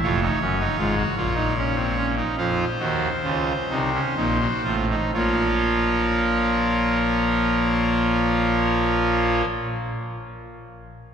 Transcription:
<<
  \new Staff \with { instrumentName = "Pipe organ" } { \time 12/8 \key bes \minor \tempo 4. = 40 << { des''2. c''2. | <f bes des''>1. | } \\ { f'16 ees'16 des'16 ees'16 f'16 ges'16 f'16 ees'16 des'16 c'16 des'16 ees'16 f'8 ges'8 f'8 ees'16 des'16 ees'16 ges'16 f'16 ees'16 | f'1. | } >> }
  \new Staff \with { instrumentName = "Pipe organ" } { \clef bass \time 12/8 \key bes \minor <f,, f,>8 <ges,, ges,>8 <aes,, aes,>8 <bes,, bes,>4. <f, f>8 <ees, ees>8 <des, des>8 <c, c>8 <bes,, bes,>8 <a,, a,>8 | <bes,, bes,>1. | }
>>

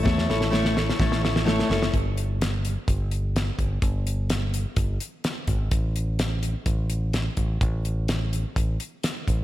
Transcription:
<<
  \new Staff \with { instrumentName = "Steel-string acoustic guitar" } { \time 4/4 \key a \mixolydian \tempo 4 = 127 <a e' a' cis''>8 <e' a' cis''>8 <a e' a' cis''>8 <e' a' cis''>8 <a e' a' cis''>8 <e' a' cis''>8 <a e' a' cis''>8 <e' a' cis''>8 | r1 | r1 | r1 |
r1 | }
  \new Staff \with { instrumentName = "Fingered electric bass" } { \clef bass \time 4/4 \key a \mixolydian e,8 a,,4. a,,4. fis,,8 | g,,2 g,,4. g,,8 | g,,2 g,,8 r4 gis,,8 | a,,2 a,,4. a,,8 |
a,,2 a,,8 r4 a,,8 | }
  \new DrumStaff \with { instrumentName = "Drums" } \drummode { \time 4/4 <bd sn>16 sn16 sn16 sn16 sn16 sn16 sn16 sn16 <bd sn>16 sn16 sn16 sn16 sn16 sn16 sn16 sn16 | <hh bd>8 hh8 <hh sn>8 hh8 <hh bd>8 hh8 <hh sn>8 <hh bd>8 | <hh bd>8 hh8 <hh sn>8 hh8 <hh bd>8 hh8 <hh sn>8 <hh bd>8 | <hh bd>8 hh8 <hh sn>8 hh8 <hh bd>8 hh8 <hh sn>8 <hh bd>8 |
<hh bd>8 hh8 <hh sn>8 hh8 <hh bd>8 hh8 <hh sn>8 <hh bd>8 | }
>>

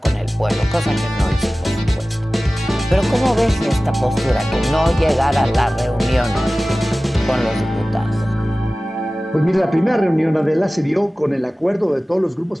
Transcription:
<<
  \new Staff \with { instrumentName = "Analog synth pad" } { \time 4/4 \key c \major \tempo 4 = 131 <e' a' cis'' g''>1~ | <e' a' cis'' g''>1~ | <e' a' cis'' g''>1~ | <e' a' cis'' g''>2.~ <e' a' cis'' g''>8 <e' a' cis'' g''>8~ |
<e' a' cis'' g''>1~ | <e' a' cis'' g''>1 | }
  \new Staff \with { instrumentName = "Digital synth lead" } { \time 4/4 \key c \major r1 | r1 | r4. r16 a'16 r2 | g'16 g'16 r4 r16 e'4 r4 r16 |
r1 | r1 | }
  \new Staff \with { instrumentName = "Tine electric piano" } { \time 4/4 \key c \major r4. r16 <g a cis' e'>16 r8 <g a cis' e'>16 r8. <g a cis' e'>16 r16 | r4. r16 <g a cis' g'>16 r8 <g a cis' e'>16 r8. <g a cis' e'>8~ | <g a cis' e'>4.~ <g a cis' e'>16 <g a cis' e'>16 r8 <g a cis' e'>16 r8. <g a cis' e'>16 r16 | r4. r16 <g a cis' g'>16 r8 <g a cis' e'>16 r8. <g a cis' e'>8~ |
<g a cis' e'>1~ | <g a cis' e'>1 | }
  \new Staff \with { instrumentName = "Distorted electric guitar" } { \time 4/4 \key c \major a16 r8. g8 cis'16 d'16 d'4 r8 a16 g16 | a16 r8. g8 cis'16 d'16 d'4 r8 a16 g16 | a16 r8. g8 cis'16 d'16 d'4 r8 a16 g16 | a16 r8. g8 cis'16 d'16 d'4 r8 a8~ |
a8 r2. r8 | r1 | }
  \new Staff \with { instrumentName = "Analog synth bass" } { \clef bass \time 4/4 \key c \major a,,4.~ a,,16 a,,8. e,,4 g,,16 a,,16~ | a,,4.~ a,,16 a,,8. a,,4 e,,16 r16 | a,,4.~ a,,16 a,,8. e,,4 g,,16 a,,16~ | a,,4.~ a,,16 a,,8. a,,8 cis,8 a,,8~ |
a,,2. r4 | r1 | }
  \new DrumStaff \with { instrumentName = "Drums" } \drummode { \time 4/4 <hh bd>8 hh8 <hh sn>16 bd16 hh8 hh8 <hh bd>16 bd16 <hh sn>16 hh16 hh8 | <hh bd>16 hh16 hh8 <hh sn>16 bd16 hh16 sn16 hh16 bd16 <hh sn>16 <hh sn>16 <hh sn>16 <hh sn>16 <hh bd>16 sn16 | <hh bd>8 hh8 <hh sn>16 bd16 hh8 hh8 <hh bd>16 bd16 <hh sn>16 hh16 hh8 | <hh bd>16 hh16 hh8 <hh sn>16 bd16 hh16 sn16 <hh sn>16 <hh sn>16 <hh sn>16 <hh sn>16 <hh sn>16 <hh sn>16 <cymc bd>8 |
r4 r4 r4 r4 | r4 r4 r4 r4 | }
>>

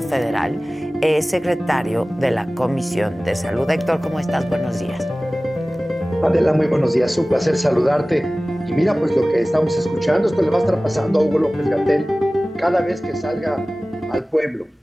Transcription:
\new Staff \with { instrumentName = "Nylon-string guitar" } { \time 3/4 \key d \minor \tempo 4 = 65 << { r32 f'32 f'32 f'32 r32 f'32 f'32 f'32 r32 f'32 f'32 f'32 r32 f'32 f'32 f'32 r32 f'32 f'32 f'32 r32 f'32 f'32 f'32 | r32 d''32 d''32 d''32 r32 d''32 d''32 d''32 r32 d''32 d''32 d''32 r32 d''32 d''32 d''32 r32 c''32 c''32 c''32 r32 c''32 c''32 c''32 | r32 bes'32 bes'32 bes'32 r32 bes'32 bes'32 bes'32 r32 a'32 a'32 a'32 r32 a'32 a'32 a'32 r32 f'32 f'32 f'32 r32 f'32 f'32 f'32 | r32 bes'32 bes'32 bes'32 r32 bes'32 bes'32 bes'32 r32 bes'32 bes'32 bes'32 r32 bes'32 bes'32 bes'32 r32 a'32 a'32 a'32 r32 a'32 a'32 a'32 |
r32 g'32 g'32 g'32 r32 g'32 g'32 g'32 r32 f'32 f'32 f'32 r32 f'32 f'32 f'32 r32 f'32 f'32 f'32 r32 f'32 f'32 f'32 | } \\ { d8 a4 f8 f8 f8 | f,8 f8 f8 f8 c8 e8 | f,8 f8 f8 f8 f8 f8 | d8 f8 f8 f8 a,8 g8 |
d8 a8 a8 a8 a8 a8 | } >> }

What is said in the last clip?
federal, es secretario de la Comisión de Salud. Héctor, ¿cómo estás? Buenos días. Adela, muy buenos días, un placer saludarte. Y mira, pues lo que estamos escuchando, esto le va a estar pasando a Hugo López Gatel cada vez que salga al pueblo.